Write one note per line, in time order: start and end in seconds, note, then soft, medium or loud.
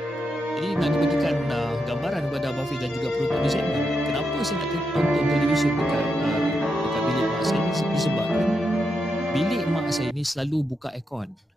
0.00 0.81 A#2 soft
0.00 0.77 A#3 soft
0.00 0.78 D#4 medium
0.00 0.77 F4 soft
0.00 1.64 A#4 soft
0.00 0.37 C5 medium
0.00 0.78 D5 soft
0.36 0.78 A#4 medium
0.76 3.27 D2 soft
0.76 3.27 A#3 soft
0.76 1.23 D4 medium
0.76 3.27 F4 soft
0.76 3.28 D5 soft
0.76 1.61 D5 medium
1.22 1.41 C4 medium
1.42 2.04 A#3 medium
1.62 2.49 G4 medium
1.62 2.49 D5 medium
2.47 2.90 F4 medium
2.47 3.32 F5 medium
2.91 3.34 A#4 medium
3.31 4.92 D2 medium
3.31 4.93 A3 soft
3.31 3.74 C4 medium
3.31 4.93 F4 soft
3.31 4.16 A4 medium
3.31 4.93 D5 soft
3.31 4.94 E5 medium
3.73 4.17 D4 medium
4.15 4.99 E4 loud
4.15 4.57 G4 medium
4.56 5.78 F4 medium
4.95 5.76 D2 medium
4.95 5.76 A3 soft
4.95 5.79 D4 loud
4.95 5.77 F4 medium
4.95 5.81 D5 medium
4.95 5.77 D5 soft
5.77 6.60 E2 medium
5.77 6.60 A3 medium
5.77 6.19 C#4 medium
5.77 6.60 G4 soft
5.77 6.64 A4 medium
5.77 6.60 C#5 soft
5.77 6.65 E5 medium
6.20 6.61 D4 medium
6.61 7.43 E2 medium
6.61 7.44 A3 medium
6.61 7.47 E4 loud
6.61 7.44 G4 soft
6.61 7.05 G4 medium
6.61 7.44 C#5 soft
6.61 7.51 C#5 medium
7.04 7.48 A4 medium
7.45 8.28 E2 medium
7.45 8.30 G3 medium
7.45 8.28 A3 soft
7.45 8.28 G4 soft
7.45 8.30 G4 medium
7.45 8.29 C#5 soft
7.49 7.90 E5 medium
7.90 8.35 E5 medium
8.29 10.08 F2 medium
8.29 10.08 A3 soft
8.29 8.75 A3 medium
8.29 10.08 F4 soft
8.29 10.11 F4 medium
8.29 10.09 D5 soft
8.29 10.11 D5 medium
8.74 9.20 A#3 medium
9.18 9.66 C4 medium
9.65 10.11 D4 medium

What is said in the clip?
Jadi nak dibagikan uh, gambaran kepada Abang Hafiz dan juga penonton di segmen. Kenapa saya nak tonton televisyen dekat uh, dekat bilik mak saya ni disebabkan bilik mak saya ni selalu buka aircon.